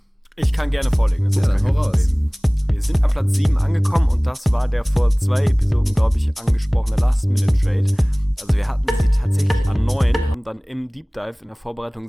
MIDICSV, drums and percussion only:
0, 0, Header, 1, 2, 480
1, 0, Start_track
1, 0, Tempo, 504202
1, 407, Time_signature, 4, 2, 24, 8
1, 9847, End_track
2, 0, Start_track
2, 0, Title_t, "Drums"
2, 407, Note_on_c, 9, 36, 108
2, 411, Note_on_c, 9, 82, 61
2, 502, Note_off_c, 9, 36, 0
2, 506, Note_off_c, 9, 82, 0
2, 543, Note_on_c, 9, 82, 35
2, 638, Note_off_c, 9, 82, 0
2, 784, Note_on_c, 9, 82, 75
2, 879, Note_off_c, 9, 82, 0
2, 886, Note_on_c, 9, 36, 100
2, 889, Note_on_c, 9, 82, 61
2, 981, Note_off_c, 9, 36, 0
2, 984, Note_off_c, 9, 82, 0
2, 1023, Note_on_c, 9, 82, 35
2, 1118, Note_off_c, 9, 82, 0
2, 1261, Note_on_c, 9, 82, 68
2, 1356, Note_off_c, 9, 82, 0
2, 1366, Note_on_c, 9, 36, 106
2, 1366, Note_on_c, 9, 82, 58
2, 1461, Note_off_c, 9, 36, 0
2, 1462, Note_off_c, 9, 82, 0
2, 1501, Note_on_c, 9, 82, 35
2, 1596, Note_off_c, 9, 82, 0
2, 1606, Note_on_c, 9, 36, 52
2, 1701, Note_off_c, 9, 36, 0
2, 1739, Note_on_c, 9, 82, 72
2, 1835, Note_off_c, 9, 82, 0
2, 1846, Note_on_c, 9, 36, 109
2, 1846, Note_on_c, 9, 82, 60
2, 1941, Note_off_c, 9, 36, 0
2, 1941, Note_off_c, 9, 82, 0
2, 1981, Note_on_c, 9, 82, 34
2, 2077, Note_off_c, 9, 82, 0
2, 2220, Note_on_c, 9, 82, 68
2, 2316, Note_off_c, 9, 82, 0
2, 2325, Note_on_c, 9, 36, 110
2, 2327, Note_on_c, 9, 82, 65
2, 2420, Note_off_c, 9, 36, 0
2, 2422, Note_off_c, 9, 82, 0
2, 2460, Note_on_c, 9, 82, 35
2, 2555, Note_off_c, 9, 82, 0
2, 2565, Note_on_c, 9, 36, 57
2, 2660, Note_off_c, 9, 36, 0
2, 2699, Note_on_c, 9, 82, 75
2, 2794, Note_off_c, 9, 82, 0
2, 2804, Note_on_c, 9, 82, 64
2, 2805, Note_on_c, 9, 36, 106
2, 2900, Note_off_c, 9, 36, 0
2, 2900, Note_off_c, 9, 82, 0
2, 2941, Note_on_c, 9, 82, 36
2, 3036, Note_off_c, 9, 82, 0
2, 3180, Note_on_c, 9, 82, 70
2, 3275, Note_off_c, 9, 82, 0
2, 3286, Note_on_c, 9, 36, 117
2, 3287, Note_on_c, 9, 82, 62
2, 3381, Note_off_c, 9, 36, 0
2, 3382, Note_off_c, 9, 82, 0
2, 3421, Note_on_c, 9, 82, 36
2, 3516, Note_off_c, 9, 82, 0
2, 3660, Note_on_c, 9, 82, 73
2, 3755, Note_off_c, 9, 82, 0
2, 3766, Note_on_c, 9, 36, 114
2, 3768, Note_on_c, 9, 82, 63
2, 3862, Note_off_c, 9, 36, 0
2, 3863, Note_off_c, 9, 82, 0
2, 3902, Note_on_c, 9, 82, 36
2, 3997, Note_off_c, 9, 82, 0
2, 4141, Note_on_c, 9, 82, 73
2, 4236, Note_off_c, 9, 82, 0
2, 4246, Note_on_c, 9, 36, 114
2, 4246, Note_on_c, 9, 82, 64
2, 4341, Note_off_c, 9, 36, 0
2, 4341, Note_off_c, 9, 82, 0
2, 4380, Note_on_c, 9, 82, 38
2, 4475, Note_off_c, 9, 82, 0
2, 4621, Note_on_c, 9, 82, 75
2, 4716, Note_off_c, 9, 82, 0
2, 4726, Note_on_c, 9, 36, 110
2, 4727, Note_on_c, 9, 82, 62
2, 4821, Note_off_c, 9, 36, 0
2, 4822, Note_off_c, 9, 82, 0
2, 4860, Note_on_c, 9, 82, 38
2, 4956, Note_off_c, 9, 82, 0
2, 5101, Note_on_c, 9, 82, 75
2, 5196, Note_off_c, 9, 82, 0
2, 5206, Note_on_c, 9, 36, 116
2, 5207, Note_on_c, 9, 82, 61
2, 5301, Note_off_c, 9, 36, 0
2, 5303, Note_off_c, 9, 82, 0
2, 5341, Note_on_c, 9, 82, 37
2, 5436, Note_off_c, 9, 82, 0
2, 5445, Note_on_c, 9, 36, 56
2, 5541, Note_off_c, 9, 36, 0
2, 5579, Note_on_c, 9, 82, 74
2, 5674, Note_off_c, 9, 82, 0
2, 5684, Note_on_c, 9, 82, 64
2, 5686, Note_on_c, 9, 36, 116
2, 5779, Note_off_c, 9, 82, 0
2, 5781, Note_off_c, 9, 36, 0
2, 5818, Note_on_c, 9, 82, 37
2, 5913, Note_off_c, 9, 82, 0
2, 6058, Note_on_c, 9, 82, 72
2, 6153, Note_off_c, 9, 82, 0
2, 6164, Note_on_c, 9, 82, 62
2, 6165, Note_on_c, 9, 36, 114
2, 6260, Note_off_c, 9, 82, 0
2, 6261, Note_off_c, 9, 36, 0
2, 6298, Note_on_c, 9, 82, 36
2, 6393, Note_off_c, 9, 82, 0
2, 6406, Note_on_c, 9, 36, 58
2, 6501, Note_off_c, 9, 36, 0
2, 6536, Note_on_c, 9, 82, 74
2, 6632, Note_off_c, 9, 82, 0
2, 6645, Note_on_c, 9, 36, 110
2, 6645, Note_on_c, 9, 82, 62
2, 6740, Note_off_c, 9, 36, 0
2, 6740, Note_off_c, 9, 82, 0
2, 6777, Note_on_c, 9, 82, 37
2, 6872, Note_off_c, 9, 82, 0
2, 7017, Note_on_c, 9, 82, 74
2, 7113, Note_off_c, 9, 82, 0
2, 7125, Note_on_c, 9, 36, 112
2, 7125, Note_on_c, 9, 82, 64
2, 7220, Note_off_c, 9, 36, 0
2, 7220, Note_off_c, 9, 82, 0
2, 7258, Note_on_c, 9, 82, 37
2, 7353, Note_off_c, 9, 82, 0
2, 7498, Note_on_c, 9, 82, 73
2, 7593, Note_off_c, 9, 82, 0
2, 7605, Note_on_c, 9, 36, 115
2, 7606, Note_on_c, 9, 82, 64
2, 7700, Note_off_c, 9, 36, 0
2, 7701, Note_off_c, 9, 82, 0
2, 7739, Note_on_c, 9, 82, 36
2, 7834, Note_off_c, 9, 82, 0
2, 7979, Note_on_c, 9, 82, 72
2, 8074, Note_off_c, 9, 82, 0
2, 8085, Note_on_c, 9, 82, 61
2, 8086, Note_on_c, 9, 36, 112
2, 8180, Note_off_c, 9, 82, 0
2, 8181, Note_off_c, 9, 36, 0
2, 8218, Note_on_c, 9, 82, 37
2, 8313, Note_off_c, 9, 82, 0
2, 8457, Note_on_c, 9, 37, 79
2, 8457, Note_on_c, 9, 82, 72
2, 8552, Note_off_c, 9, 37, 0
2, 8553, Note_off_c, 9, 82, 0
2, 8565, Note_on_c, 9, 82, 59
2, 8567, Note_on_c, 9, 36, 110
2, 8661, Note_off_c, 9, 82, 0
2, 8662, Note_off_c, 9, 36, 0
2, 8699, Note_on_c, 9, 82, 36
2, 8794, Note_off_c, 9, 82, 0
2, 8939, Note_on_c, 9, 82, 70
2, 9034, Note_off_c, 9, 82, 0
2, 9045, Note_on_c, 9, 37, 68
2, 9046, Note_on_c, 9, 82, 59
2, 9047, Note_on_c, 9, 36, 112
2, 9140, Note_off_c, 9, 37, 0
2, 9141, Note_off_c, 9, 82, 0
2, 9142, Note_off_c, 9, 36, 0
2, 9178, Note_on_c, 9, 82, 36
2, 9273, Note_off_c, 9, 82, 0
2, 9286, Note_on_c, 9, 36, 54
2, 9382, Note_off_c, 9, 36, 0
2, 9419, Note_on_c, 9, 82, 73
2, 9514, Note_off_c, 9, 82, 0
2, 9525, Note_on_c, 9, 82, 59
2, 9527, Note_on_c, 9, 36, 110
2, 9620, Note_off_c, 9, 82, 0
2, 9622, Note_off_c, 9, 36, 0
2, 9658, Note_on_c, 9, 37, 79
2, 9659, Note_on_c, 9, 82, 36
2, 9754, Note_off_c, 9, 37, 0
2, 9754, Note_off_c, 9, 82, 0
2, 9847, End_track
0, 0, End_of_file